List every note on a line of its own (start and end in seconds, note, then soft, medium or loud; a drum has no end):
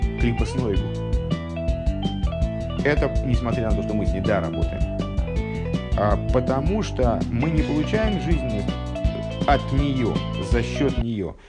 0.00 0.36 A1 medium
0.00 0.39 A2 medium
0.00 0.17 G4 medium
0.00 kick loud
0.00 closed hi-hat medium
0.18 0.39 G4 medium
0.18 kick medium
0.18 closed hi-hat medium
0.38 0.73 E1 medium
0.38 0.76 E2 medium
0.38 0.73 B4 medium
0.38 kick loud
0.38 closed hi-hat medium
0.58 snare loud
0.58 closed hi-hat medium
0.74 1.11 A1 medium
0.74 1.13 A2 medium
0.74 1.30 B4 medium
0.74 kick loud
0.74 closed hi-hat medium
0.95 closed hi-hat medium
1.12 1.30 E1 medium
1.12 1.31 E2 medium
1.12 kick loud
1.12 closed hi-hat medium
1.31 1.66 E2 medium
1.31 1.67 E3 medium
1.31 1.56 D5 medium
1.31 snare loud
1.31 closed hi-hat medium
1.49 closed hi-hat medium
1.56 2.02 E5 medium
1.68 1.85 E1 medium
1.68 1.86 E2 loud
1.68 kick medium
1.68 closed hi-hat medium
1.86 2.20 G1 medium
1.86 2.22 G2 medium
1.86 kick loud
1.86 closed hi-hat medium
2.03 2.25 G5 medium
2.03 snare loud
2.03 closed hi-hat medium
2.22 2.41 E1 medium
2.22 2.41 E2 medium
2.22 kick medium
2.22 closed hi-hat medium
2.27 2.32 D5 medium
2.32 2.70 E5 medium
2.41 2.59 A1 medium
2.41 2.59 A2 medium
2.41 kick loud
2.41 closed hi-hat medium
2.60 2.77 E1 medium
2.60 2.78 E2 medium
2.60 closed hi-hat medium
2.70 2.77 D5 medium
2.77 2.95 B1 medium
2.77 2.97 B2 medium
2.77 2.96 E5 medium
2.77 snare loud
2.77 closed hi-hat medium
2.96 3.31 A1 medium
2.96 3.34 A2 medium
2.96 3.33 E5 medium
2.96 kick loud
2.96 closed hi-hat medium
3.15 kick medium
3.15 closed hi-hat medium
3.33 3.68 E1 medium
3.33 3.71 E2 medium
3.33 3.51 D5 medium
3.33 kick loud
3.33 closed hi-hat medium
3.51 4.24 E5 medium
3.51 snare loud
3.51 closed hi-hat medium
3.70 4.05 A1 medium
3.70 4.08 A2 medium
3.70 kick loud
3.70 closed hi-hat medium
3.89 closed hi-hat medium
4.07 4.25 E1 medium
4.07 4.26 E2 medium
4.07 kick medium
4.07 closed hi-hat medium
4.24 4.60 E2 medium
4.24 4.63 E3 medium
4.24 4.53 D5 medium
4.24 snare loud
4.24 closed hi-hat medium
4.44 closed hi-hat medium
4.53 4.97 E5 medium
4.62 4.80 E1 medium
4.62 4.80 E2 loud
4.62 kick loud
4.62 closed hi-hat medium
4.80 5.15 G1 medium
4.80 5.18 G2 medium
4.80 kick loud
4.80 closed hi-hat medium
4.99 5.29 D5 medium
4.99 snare loud
4.99 closed hi-hat medium
5.17 5.35 E1 medium
5.17 5.37 E2 medium
5.17 kick medium
5.17 closed hi-hat medium
5.28 5.36 B4 medium
5.36 5.54 A1 medium
5.36 5.54 A2 loud
5.36 5.65 A4 medium
5.36 kick medium
5.36 closed hi-hat medium
5.54 5.73 E1 medium
5.54 5.72 E2 medium
5.54 closed hi-hat medium
5.65 5.74 B4 medium
5.73 5.91 B1 medium
5.73 5.92 B2 loud
5.73 5.93 D5 medium
5.73 snare loud
5.73 closed hi-hat medium
5.92 6.26 A1 medium
5.92 6.29 A2 medium
5.92 7.22 E5 medium
5.92 kick loud
5.92 closed hi-hat medium
6.10 kick medium
6.10 closed hi-hat medium
6.29 6.63 E1 medium
6.29 6.65 E2 loud
6.29 kick loud
6.29 closed hi-hat medium
6.47 snare loud
6.47 closed hi-hat medium
6.66 7.00 G1 medium
6.66 7.03 G2 medium
6.66 kick medium
6.66 closed hi-hat medium
6.84 closed hi-hat medium
7.02 7.37 E1 medium
7.02 7.40 E2 medium
7.02 kick loud
7.02 closed hi-hat medium
7.21 snare loud
7.21 closed hi-hat medium
7.39 7.56 D2 medium
7.39 7.58 D3 medium
7.39 7.52 C5 medium
7.39 snare medium
7.52 7.84 B4 medium
7.57 7.96 B1 medium
7.57 8.13 B2 medium
7.57 7.93 F#3 loud
7.57 7.94 B3 medium
7.57 7.95 D4 loud
7.57 kick loud
7.57 crash loud
7.62 7.96 F#4 loud
7.76 closed hi-hat medium
7.84 8.07 D5 loud
7.94 8.31 F#3 medium
7.94 8.13 B3 medium
7.94 8.12 D4 medium
7.94 8.10 F#4 medium
7.94 snare loud
7.94 closed hi-hat medium
8.03 8.27 B1 medium
8.03 kick medium
8.08 8.47 F#4 medium
8.08 8.32 F#5 loud
8.12 8.51 B3 medium
8.12 8.49 D4 medium
8.12 closed hi-hat medium
8.22 closed hi-hat medium
8.31 8.93 B1 medium
8.31 8.66 E5 medium
8.31 kick loud
8.31 closed hi-hat medium
8.48 8.68 B3 medium
8.48 8.69 D4 medium
8.48 8.70 F#4 medium
8.48 closed hi-hat medium
8.59 closed hi-hat medium
8.67 9.03 B2 medium
8.67 9.04 F#3 medium
8.67 9.04 B3 medium
8.67 9.05 D4 medium
8.67 8.95 D5 medium
8.67 snare loud
8.67 closed hi-hat medium
8.71 9.05 F#4 loud
8.86 closed hi-hat medium
8.95 9.30 E5 loud
8.95 closed hi-hat medium
9.04 9.43 A1 loud
9.04 9.60 A2 medium
9.04 9.40 E3 medium
9.04 9.41 A3 loud
9.04 9.43 C4 medium
9.04 9.44 E4 loud
9.04 kick loud
9.04 closed hi-hat medium
9.23 closed hi-hat medium
9.31 9.53 C5 medium
9.31 closed hi-hat medium
9.41 9.78 E3 medium
9.41 9.60 A3 medium
9.41 9.59 C4 medium
9.41 snare loud
9.41 closed hi-hat medium
9.45 9.57 E4 medium
9.50 9.73 A1 medium
9.50 kick medium
9.54 9.94 E4 medium
9.54 9.79 C5 medium
9.59 9.98 A3 medium
9.59 9.96 C4 medium
9.59 closed hi-hat medium
9.68 closed hi-hat medium
9.77 10.39 A1 medium
9.77 10.15 D5 medium
9.77 kick loud
9.77 closed hi-hat medium
9.95 10.15 A3 medium
9.95 10.15 C4 medium
9.95 10.16 E4 medium
9.95 closed hi-hat medium
10.05 closed hi-hat medium
10.14 10.50 A2 medium
10.14 10.51 E3 medium
10.14 10.51 A3 medium
10.14 10.52 C4 loud
10.14 10.52 E4 medium
10.14 10.33 C5 medium
10.14 snare loud
10.14 closed hi-hat medium
10.33 10.43 C5 medium
10.33 closed hi-hat medium
10.43 10.75 B4 medium
10.43 closed hi-hat medium
10.51 10.90 B1 loud
10.51 11.02 B2 medium
10.51 10.88 F#3 medium
10.51 10.89 B3 medium
10.51 10.90 D#4 loud
10.51 10.92 F#4 loud
10.51 kick loud
10.51 crash medium
10.70 closed hi-hat medium
10.76 10.99 D#5 medium
10.88 11.02 F#3 medium
10.88 11.02 B3 medium
10.88 11.02 D#4 medium
10.88 11.02 F#4 medium
10.88 snare loud
10.88 closed hi-hat medium
10.97 11.02 B1 medium
10.97 kick medium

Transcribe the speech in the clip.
клипа. Это несмотря на то, что мы с ней да работаем. А, потому что мы не получаем жизненность от нее, за счет нее.